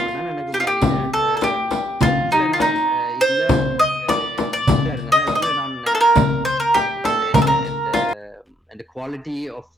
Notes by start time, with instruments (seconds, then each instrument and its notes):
Already playing: mandolin F4
0.08 riq, darbuka ka
0.52 mandolin G4, riq, darbuka ka
0.60 mandolin F4
0.67 mandolin G4, riq, darbuka ka
0.82 riq, frame drum, darbuka dum
1.13 mandolin A4, darbuka ka
1.37 mandolin A4
1.41 mandolin G4, riq, darbuka tek, frame drum
1.71 riq, darbuka tek, frame drum
2.01 mandolin F4, riq, darbuka dum, frame drum
2.31 mandolin D#4, riq, darbuka ka
2.53 mandolin F4
2.60 mandolin D#4, riq, darbuka tek, frame drum
2.75 riq, darbuka ka
3.20 mandolin C5, riq, darbuka ka
3.34 riq, darbuka ka
3.49 riq, frame drum, darbuka dum
3.79 mandolin D#5, darbuka ka
4.08 mandolin D5, riq, darbuka tek, frame drum
4.38 riq, darbuka tek, frame drum
4.53 mandolin D5
4.67 riq, darbuka dum, frame drum
4.97 riq, darbuka ka
5.12 mandolin D#5
5.27 riq, darbuka tek, frame drum
5.35 mandolin D#5
5.41 mandolin D5, riq, darbuka ka
5.86 mandolin A#4, riq, darbuka ka
5.95 mandolin A4
6.01 mandolin A#4, riq, darbuka ka
6.15 riq, frame drum, darbuka dum
6.45 mandolin C5, riq, darbuka ka
6.60 mandolin A#4
6.74 mandolin G4, riq, darbuka tek, frame drum
7.04 mandolin A4, riq, darbuka tek, frame drum
7.34 mandolin A#4, riq, darbuka dum, frame drum
7.42 mandolin A4
7.47 mandolin A#4
7.64 riq, darbuka ka
7.93 mandolin F4, riq, darbuka tek, frame drum
8.08 riq, darbuka ka